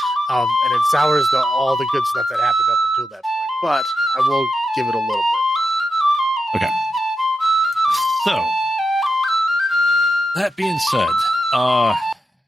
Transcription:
0.03 B5
0.16 D6
0.29 D6
0.33 B5
0.50 C6
0.74 D6
0.96 E6
1.43 B5
1.67 B5 D6
1.89 D6
2.15 F6
2.33 E6
3.24 A5
3.49 C6
3.71 E6
3.96 F6
4.07 E6
4.18 D6
4.31 C6
4.53 A#5
4.64 B5
4.68 A5
5.10 C6
5.14 A#5
5.34 C6
5.56 E6
5.80 F6
5.91 E6
6.01 D6
6.15 D6
6.19 C6
6.37 A#5
6.48 A5
6.93 B5
6.97 A5
7.18 C6
7.40 E6
7.64 F6
7.75 E6
7.85 D6
7.97 C6
8.20 A#5
8.31 A5
8.79 G5
9.03 C6 D6
9.24 G6
9.28 E6
9.48 F6
9.59 G6
9.70 F6
10.62 A5
10.87 D6
10.92 C6
11.08 E6
11.33 F6
11.43 E6
11.54 D6
11.67 C6
11.90 A#5
12.00 A5

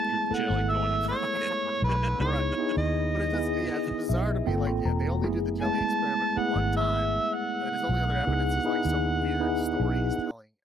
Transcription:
Already playing: G#3 A3 B3 E4 G#4 A5
0.30 A3 B3 E4 A4, muted fingered electric bass stroke
0.34 F#5
0.50 G#1
0.63 F#5
0.70 E5
1.08 C#5
1.82 B1 B4
2.19 C#2 B3 D#4 E4 G#4 C#5
2.58 B3 D#4 E4 G#4
2.77 D#2 D#5
3.33 B3 E4 G#4 D#5
3.91 muted fingered electric bass stroke
4.09 B1 E5
4.46 G1 A#3 C4 F4 A4 G5
4.66 A1
4.85 E1 A#5
5.22 F#1 A3 B3 E4 G#4
5.61 G#3 A3 B3 E4 A5
5.80 muted fingered electric bass stroke
6.36 A3 B3 E4 G#4 F#5, muted fingered electric bass stroke
6.55 G#1
6.76 E5
7.34 F#5
7.89 B1
8.26 C#2 B3 D#4 E4 G#4
8.64 B3 D#4 E4 G#4
8.85 D#2
9.40 B3 D#4 E4 G#4
9.80 B1
10.18 muted fingered electric bass stroke

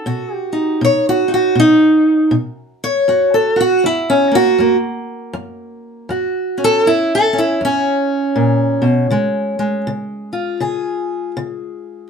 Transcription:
Already playing: A4
0.06 B2 F#4
0.34 G4
0.53 D#4
0.81 B2 C#5
1.09 F#4
1.28 D#4
1.34 F#4
1.55 B2
1.60 D#4
2.31 B2
2.84 C#5
3.08 F#2 F#4
3.34 A4
3.56 F#4
3.61 F#4
3.84 F#2 E4
4.10 C#4
4.32 A#3 F#4
4.59 F#2 A#3
5.33 F#2
6.09 F#2 F#4
6.58 C#4
6.64 A4
6.86 F#2 E4
7.15 A4
7.33 C#4
7.38 E4
7.61 F#2 C#4
8.36 A#2
8.82 B2
9.11 C#3 G#3
9.59 G#3
9.87 C#3
10.33 F4
10.60 C#3 G#4
11.37 C#3

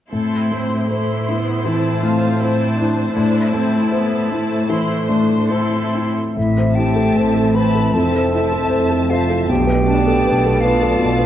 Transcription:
0.11 A2 C4 E4 A4 C6
0.52 A3 C5
0.90 A3 E4 C5 C6
1.28 B3 E4
1.66 E3 C4 E4 A5
2.03 A3 F4
2.42 E4 C5 A5
2.78 D4 E4
3.16 A2 D4 E4 A5
3.54 A3 C4
3.92 B3 C5
4.30 A3 E4
4.69 E3 E4 C5 C6
5.09 A3 D4
5.48 C4 E4 A4 C5 C6
5.94 E4
6.35 A1 A2 C4 E4 E5
6.58 C5
6.74 C4 E4 G4 E5 G5 A5
6.96 A4
7.16 A1 A2 A4 C5 A5
7.35 A4
7.55 C4 B4 C5 E5 A5 B5
7.75 A4
7.93 F1 F2 C4 A4 E5 A5
7.97 A5
8.16 C5
8.33 C4 E4 E5 A5
8.52 A4
8.70 F1 F2 C5
8.91 A4
9.10 C4 F4 C5 E5 F5 A5
9.30 A4
9.48 B1 B2 A3 D4 G4 G5
9.67 B4
9.87 B3 D4 D5 A5
10.07 A4
10.25 B1 B2 B4
10.46 A4
10.60 B3 F4 B4 D5 F5 A5
10.83 A4
10.99 B1 B2
11.19 B4

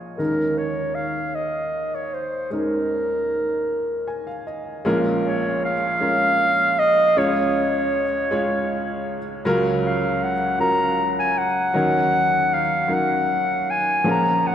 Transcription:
Already playing: A#1 A#2 G#3 C#4 F4 G#4
0.17 D#2 D#3 G#3 C#4 D#4 A#4
0.58 C#5
0.95 F5
1.35 D#5
1.95 C#5
2.14 C5
2.50 D#2 D#3 G#3 C#4 D#4 A#4
4.08 G#5
4.27 F5
4.47 D#5
4.85 A#1 A#2 G#3 C#4 F4 A#4
5.27 C#5
5.65 F5
6.00 G#3 C#4 F4 A#4
6.79 D#5
7.16 C#2 C#3 G#3 C#4 F4 C#5
8.31 G#3 C#4 F4 C#5
9.45 C#2 C#3 F#3 C#4 F4 A#4
9.86 F5
10.23 F#5
10.59 F#3 C#4 F4 A#4 A#5
11.19 G#5
11.38 F#5
11.74 D#2 D#3 F#3 C#4 D#4 A#4
12.54 F5
12.88 F#3 C#4 D#4 A#4
12.94 F#5
13.70 G#5
14.04 A#1 A#2 F3 C#4 G#4 A#4
14.11 A#5
14.47 F#5

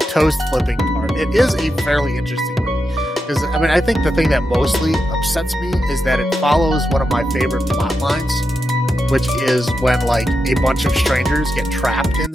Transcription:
Already playing: C#3 F#3 A#3 C#4 C#5 C#6
0.00 snare, closed hi-hat
0.10 closed hi-hat
0.20 F#1 A#5 A#6, kick, closed hi-hat
0.30 closed hi-hat
0.40 F#5 F#6, closed hi-hat
0.47 closed hi-hat
0.53 closed hi-hat
0.60 F#1, kick
0.78 B1 B2 C#3 D3 F#3 B3 B4 B5 B6, kick
0.99 D2
1.09 B1 C#5 C#6, kick
1.39 B1 D5 D6, kick
1.49 B1, kick
1.59 snare
1.68 F#2
1.78 B1 B5 B6, kick, snare
1.98 B5 B6
2.38 B5 B6
2.57 B1, kick
2.66 C#5 C#6
2.97 D5 D6
3.16 snare
3.36 B1 B5 B6, kick
3.56 F#5 F#6
3.94 F#1 C#3 F#3 A#3 C#4 A#4 A#5 A#6, kick
4.25 F#1 B5 B6, kick
4.45 C#2
4.54 F#1 C#5 C#6, kick
4.64 C#2, kick
4.74 snare
4.84 F#2
4.94 F#1 A#5 A#6, kick, snare
5.14 A#5 A#6
5.33 A#1
5.53 A#5 A#6
5.73 F#1, kick
5.82 B5 B6
6.13 C#5 C#6
6.32 snare
6.52 F#1 A#5 A#6, kick
6.71 F#5 F#6
6.91 F#1, kick
7.10 B1 B2 C#3 D3 F#3 B3 B4 B5 B6, kick, closed hi-hat
7.31 D2, closed hi-hat
7.40 B1 C#5 C#6, kick, closed hi-hat
7.51 closed hi-hat
7.60 closed hi-hat
7.67 B1 D5 D6, kick, closed hi-hat
7.74 closed hi-hat
7.80 B1, kick, closed hi-hat
7.90 snare, closed hi-hat
8.00 F#2, closed hi-hat
8.10 B1 B5 B6, kick, snare, closed hi-hat
8.20 closed hi-hat
8.29 B5 B6, closed hi-hat
8.36 closed hi-hat
8.43 closed hi-hat
8.49 closed hi-hat
8.56 closed hi-hat
8.62 closed hi-hat
8.69 B5 B6, closed hi-hat
8.88 B1, kick, closed hi-hat
8.98 C#5 C#6, closed hi-hat
9.08 closed hi-hat
9.18 closed hi-hat
9.25 D6, closed hi-hat, open hi-hat
9.29 D5, closed hi-hat
9.38 closed hi-hat
9.48 snare, closed hi-hat
9.58 closed hi-hat
9.68 B1 B5 B6, kick, closed hi-hat
9.78 closed hi-hat
9.87 F#5 F#6, closed hi-hat
9.94 closed hi-hat
10.01 closed hi-hat
10.07 closed hi-hat
10.14 closed hi-hat
10.20 closed hi-hat
10.26 F#1 C#3 F#3 A#3 C#4 A#4 A#5 A#6, kick, closed hi-hat
10.46 closed hi-hat
10.56 F#1 B5 B6, kick, closed hi-hat
10.66 closed hi-hat
10.76 C#2, closed hi-hat
10.83 F#1 C#6, kick, closed hi-hat
10.87 C#5, closed hi-hat
10.96 C#2, kick, closed hi-hat
11.06 snare, closed hi-hat
11.16 F#2, closed hi-hat
11.25 F#1 A#5 A#6, kick, snare, closed hi-hat
11.36 closed hi-hat
11.45 A#5 A#6, closed hi-hat
11.52 closed hi-hat
11.58 closed hi-hat
11.65 A#1, closed hi-hat
11.72 closed hi-hat
11.78 closed hi-hat
11.85 A#5 A#6, closed hi-hat
12.04 F#1, kick, closed hi-hat
12.14 B5 B6, closed hi-hat

